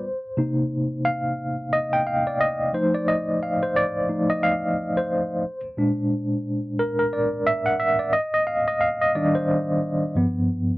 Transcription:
X:1
M:4/4
L:1/16
Q:"Swing 16ths" 1/4=89
K:Cm
V:1 name="Tine electric piano"
c3 z3 f4 e g f d e2 | c d e2 f c d3 e f3 c3- | c z6 z B B d2 =e ^f e d | e e f e f e d c4 z4 z |]
V:2 name="Tine electric piano" clef=bass
z2 [C,B,E]12- [C,B,E]2 | [F,=A,E]2 z6 [F,A,E]2 z6 | z2 [B,,A,D]6 z8 | z6 [E,G,D]2 z4 [G,,F,=B,]2 z2 |]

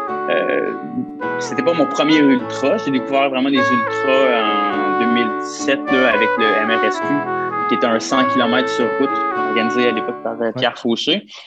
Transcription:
X:1
M:2/4
L:1/16
Q:"Swing" 1/4=104
K:A
V:1 name="Trumpet"
F6 z2 | B2 G4 B2 | A6 z2 | c2 A4 G2 |
F6 z2 | d2 B2 G2 F2 | E2 F2 G3 z | c2 A4 G2 |
F6 z2 |]
V:2 name="Nylon-string guitar"
[D,A,DF]4 [D,A,DF]4 | [E,,B,,E,G,B,E]4 [E,G,B,E]2 [E,G,B,E]2 | [A,,E,A,CE]4 [E,A,CE]4 | [A,,E,A,CE]4 [E,A,CE]2 [A,CE]2 |
[D,A,DF]4 [D,A,DF]2 [A,DF]2 | [B,,F,B,DF]4 [F,B,DF]4 | [E,,B,,E,G,B,E]4 [E,G,B,E]2 [E,G,B,E]2 | [A,,E,A,CE]4 [E,A,CE]2 [A,CE]2 |
[D,A,DF]4 [D,A,DF]4 |]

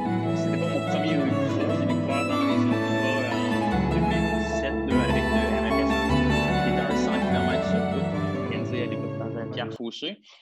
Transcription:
X:1
M:3/4
L:1/16
Q:1/4=148
K:A
V:1 name="Violin"
f2 e6 f2 e d | c2 B d e2 b2 e'2 d' c' | b2 a6 b2 a g | f2 e g a4 z4 |
[K:D] b2 a6 c'2 a2 | b2 a2 f4 b2 a g | f2 e d f2 e2 d2 c B | c8 z4 |]
V:2 name="Grand piano"
A,,2 [A,Ec]2 [A,Ec]2 [A,Ec]2 [A,Ec]2 [A,Ec]2 | G,,2 [B,Ed]2 [B,Ed]2 [B,Ed]2 [B,Ed]2 [B,Ed]2 | A,,2 [A,Ec]2 [A,Ec]2 [A,Ec]2 [A,Ec]2 [A,Ec]2 | C,,2 [A,Ee]2 [A,Ee]2 [A,Ee]2 [A,Ee]2 [A,Ee]2 |
[K:D] C,,2 [A,Ge]2 [A,Ge]2 [A,Ge]2 [A,Ge]2 [A,Ge]2 | D,,2 [A,Fd]2 [A,Fd]2 [A,Fd]2 [A,Fd]2 [A,Fd]2 | F,,2 [A,Ad]2 [A,Ad]2 [A,A]2 G,,2 [B,Gd]2 | A,,2 [A,EA]2 [A,EA]2 [A,EA]2 [A,EA]2 [A,EA]2 |]
V:3 name="Cello" clef=bass
F,2 E,6 F,2 E, D, | C,2 B,, D, E,2 B,2 E2 D C | B,2 A,6 B,2 A, G, | F,2 E, G, A,4 z4 |
[K:D] B,2 A,6 C2 A,2 | B,2 A,2 F,4 B,2 A, G, | F,2 E, D, F,2 E,2 D,2 C, B,, | C,8 z4 |]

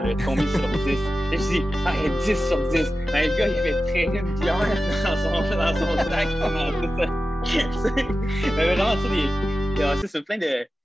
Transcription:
X:1
M:6/8
L:1/8
Q:3/8=60
K:Gmix
V:1 name="Electric slide guitar"
z A G3 G- | G2 B c2 z | z G d3 c | B2 z4 |
z A G3 G |]
V:2 name="Grand piano"
G, D G, D G, D | F, C F, C F, C | G, D G, D G, D | E, G B, G B, G |
G, D G, D G, D |]
V:3 name="Sub bass" clef=bass
G,,,6 | F,,,6 | G,,,6 | E,,,6 |
G,,,6 |]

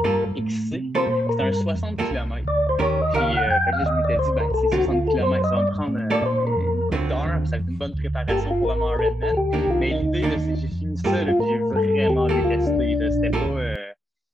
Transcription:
X:1
M:4/4
L:1/8
Q:"Swing" 1/4=174
K:Gm
V:1 name="Tonewheel organ"
B z4 c2 B- | B z4 z d c | _d e f ^f g =f e =d | c B A ^F ^E A c _e |
d z2 d c B3 | z8 | G F B2 A A G2 | F E4 z3 |
G F B2 A2 G2 | F D4 z3 |]
V:2 name="Hollow-body jazz guitar"
[G,B,FA] z4 [G,B,FA] z2 | z3 [G,B,FA] z4 | [E,_DGB] z [E,DGB] z4 z | z3 [D,^F,C^E] z4 |
z3 [G,B,FA] z4 | [D,^F,C^E]3 z4 z | [G,B,FA] z6 [E,B,D]- | [E,B,D]2 z [E,B,D] z4 |
[G,B,FA] z6 [G,B,FA]- | [G,B,FA]2 z3 [G,B,FA] z2 |]
V:3 name="Tonewheel organ" clef=bass
G,, G,, A,,2 C,2 B,,2 | G,,2 F,, F,, C,,2 D,,2 | E,,2 _D,,2 F,,2 E,,2 | D,,2 C,,2 D,,2 ^F,,2 |
G,, G,, A,,2 B,,2 F,,2 | D,,2 E,,2 ^E,, E,, D,,2 | G,,,2 A,,,2 B,,,2 D,,2 | C,,2 D,,2 E,,2 F,,2 |
G,, G,, A,,2 G,,2 E,,2 | D,,2 C,,2 B,,,2 D,,2 |]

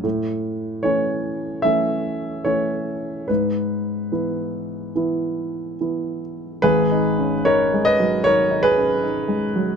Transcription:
X:1
M:4/4
L:1/8
Q:1/4=74
K:G#m
V:1 name="Grand piano"
z2 c2 e2 c2 | B6- B z | [GB]2 [Ac] [Bd] [Ac] [GB]3 |]
V:2 name="Grand piano"
=A,,2 [E,=A,C]2 [E,A,C]2 [E,A,C]2 | G,,2 [E,B,E]2 [E,B,E]2 [E,B,E]2 | (3[G,,,G,,] D C (3D G, F, (3D, D C (3D G, F, |]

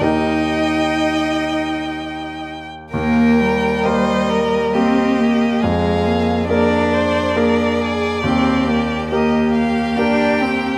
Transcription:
X:1
M:3/4
L:1/8
Q:1/4=68
K:Eb
V:1 name="Violin"
e4- e z | g2 e2 e2 | f2 d4- | d2 e f g2 |]
V:2 name="Violin"
g6 | B2 c B G2 | A2 B c B A | G2 G4 |]
V:3 name="Grand piano"
[E,,EGB]6 | E,,2 [B,GB]2 [B,GB]2 | F,,2 [B,AB]2 [B,AB]2 | E,,2 [B,GB]2 [B,GB]2 |]
V:4 name="Cello"
E4- E z | B, G,3 C B, | A, B, D3 z | C B,3 D C |]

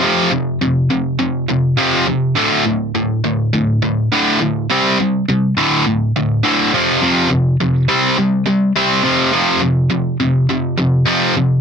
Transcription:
X:1
M:4/4
L:1/8
Q:1/4=103
K:F
V:1 name="Distorted electric guitar" clef=bass
[F,,C,F,] [F,,C,] [F,,C,] [F,,C,] [F,,C,] [F,,C,] [F,,C,F,] [F,,C,] | [D,,A,,D,] [D,,A,,] [D,,A,,] [D,,A,,] [D,,A,,] [D,,A,,] [D,,A,,D,] [D,,A,,] | [C,G,C] [C,G,] [C,G,] [D,,A,,D,] [D,,A,,] [D,,A,,] [D,,A,,D,] [F,,C,F,] | [F,,C,F,] [F,,C,] [F,,C,] [C,G,C] [C,G,] [C,G,] [C,G,C] [F,,C,F,] |
[F,,C,F,] [F,,C,] [F,,C,] [F,,C,] [F,,C,] [F,,C,] [F,,C,F,] [F,,C,] |]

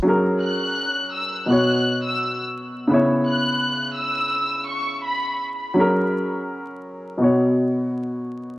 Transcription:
X:1
M:4/4
L:1/16
Q:"Swing 16ths" 1/4=84
K:F#mix
V:1 name="Violin section"
z2 f'4 e'2 f'3 e'2 z3 | z2 f'4 e'4 c'2 b2 z2 | z16 |]
V:2 name="Grand piano"
[F,CGA]8 [B,,B,Fc]8 | [C,B,Ec]16 | [F,CGA]8 [B,,B,Fc]8 |]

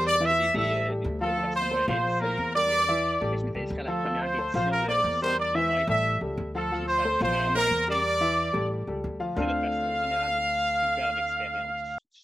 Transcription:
X:1
M:4/4
L:1/8
Q:1/4=180
K:Dm
V:1 name="Trumpet section"
d e2 e2 z2 A- | A c2 c2 B2 d- | d4 z3 A- | A c2 c B d2 c |
d e2 e2 z2 A- | A c2 c2 B2 d- | d4 z4 | f8- |
f8 |]
V:2 name="Grand piano"
[G,GB] [E,Ee]2 [G,GA]2 [G,GA]2 [F,Ff] | [F,Ff]2 [A,Ac] [F,Ff]2 [B,Bc]2 [G,GB]- | [G,GB] [E,Ee]2 [G,GA]2 [G,GA]2 [F,Ff] | [F,Ff]2 [A,Ac] [F,Ff]2 [B,Bc]2 [G,GB]- |
[G,GB] [E,Ee]2 [G,GA]2 [G,GA]2 [F,Ff] | [F,Ff]2 [A,Ac] [F,Ff]2 [B,Bc]2 [G,GB]- | [G,GB] [E,Ee]2 [G,GA]2 [G,GA]2 [F,Ff] | [D,A,CDFA]8- |
[D,A,CDFA]8 |]
V:3 name="Upright bass" clef=bass
E,,3 A,,,3 D,,2- | D,,3 B,,,3 E,,2- | E,,3 A,,,2 ^C,, D,,2- | D,,3 B,,,3 E,,2- |
E,,3 A,,,2 ^C,, D,,2- | D,,3 B,,,3 E,,2- | E,,3 A,,,2 ^C,, D,,2 | D,,8- |
D,,8 |]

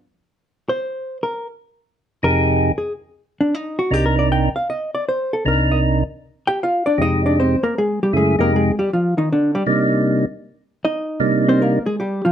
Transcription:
X:1
M:4/4
L:1/8
Q:"Swing" 1/4=156
K:Cm
V:1 name="Hollow-body jazz guitar"
z3 c3 B z | z3 B3 A z | z D E ^F (3G B d g =f | e d c =A B e z2 |
z [Gg] [Ff] [Dd] [Ee] [Dd] [Cc] [B,B] | [A,A] [G,G] [A,A] [B,B] [A,A] [G,G] [F,F] [E,E] | [D,D] [G,G] z6 | [Ee]3 [Cc] [B,B] [A,A] [G,G] [F,F] |]
V:2 name="Tonewheel organ"
z8 | z3 [F,,C,EGA]3 z2 | z4 [C,,C,DEB]3 z | z4 [C,,C,DEB]3 z |
z4 [F,,C,A,EG]3 z | z2 [^F,,_D,=A,=E_A] [=F,,C,_A,_EG]2 z3 | z2 [C,G,B,DE]3 z3 | z2 [C,G,B,DE]3 z3 |]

